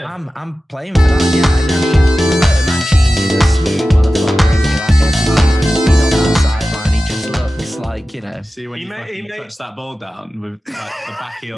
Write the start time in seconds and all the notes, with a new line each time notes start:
0.95 F1 C4 E4 G4 A4, kick, closed hi-hat
1.09 closed hi-hat
1.20 F2 A4, open hi-hat
1.32 F2 C4 E4 G4 A4, closed hi-hat
1.44 F1, kick, clap, closed hi-hat
1.58 closed hi-hat
1.69 F2 C5, open hi-hat
1.82 C4 E4 G4 A4, closed hi-hat
1.93 F1 C4 E4 G4 A4 C5, kick, closed hi-hat
2.07 closed hi-hat
2.18 F2 C4 E4 G4 A4 D5, open hi-hat
2.32 F2, closed hi-hat
2.43 F1, kick, clap, closed hi-hat
2.56 closed hi-hat
2.67 F2 E5, open hi-hat
2.81 closed hi-hat
2.92 G1, kick, closed hi-hat
3.06 closed hi-hat
3.17 G2, open hi-hat
3.30 G2 B3 E4 F4 A4, closed hi-hat
3.41 G1, kick, clap, closed hi-hat
3.55 open hi-hat
3.66 G2, open hi-hat
3.78 B3 E4 F4 A4, closed hi-hat
3.90 G1, kick, closed hi-hat
4.04 closed hi-hat
4.15 G2, open hi-hat
4.28 G2, clap, closed hi-hat
4.39 G1 G4, kick, clap, closed hi-hat
4.53 kick, closed hi-hat
4.64 D2, open hi-hat
4.77 closed hi-hat
4.89 D2 A4, kick, closed hi-hat, cabasa
5.02 closed hi-hat, high bongo, cabasa
5.12 A1 A4, open hi-hat, cabasa
5.26 A1 C4 E4 F4 A4, closed hi-hat, cabasa
5.38 D2, kick, clap, closed hi-hat, high bongo, cabasa
5.51 closed hi-hat
5.62 A1 C5, open hi-hat, high conga, cabasa
5.75 C4 E4 F4 A4, closed hi-hat, cabasa
5.86 D2 C4 E4 F4 A4 D5, kick, closed hi-hat, high bongo, cabasa
6.00 closed hi-hat, cabasa
6.11 A1 C4 E4 F4 A4 B4, open hi-hat, cabasa
6.25 A1, closed hi-hat, high bongo, low conga, cabasa
6.36 D2, kick, clap, closed hi-hat, cabasa
6.49 closed hi-hat, cabasa
6.54 D5
6.61 A1 C5, open hi-hat, cabasa
6.73 closed hi-hat, high bongo, cabasa
6.85 A1, kick, closed hi-hat, cabasa
6.99 closed hi-hat, cabasa
7.10 A2, open hi-hat, high bongo, cabasa
7.23 A2 C4 E4 G4 C5, closed hi-hat, cabasa
7.34 A1, kick, clap, closed hi-hat, cabasa
7.48 open hi-hat
7.59 A2, open hi-hat, high bongo, high conga, cabasa
7.72 C4 E4 G4 B4, closed hi-hat, cabasa
7.84 A1, kick, closed hi-hat, cabasa
7.97 closed hi-hat, high bongo, cabasa
8.08 A2, open hi-hat, cabasa
8.21 A2, clap, closed hi-hat, low conga, cabasa
8.33 A1, kick, clap, closed hi-hat, cabasa
8.46 kick, closed hi-hat, high bongo, cabasa
8.57 A2, open hi-hat, cabasa
8.71 closed hi-hat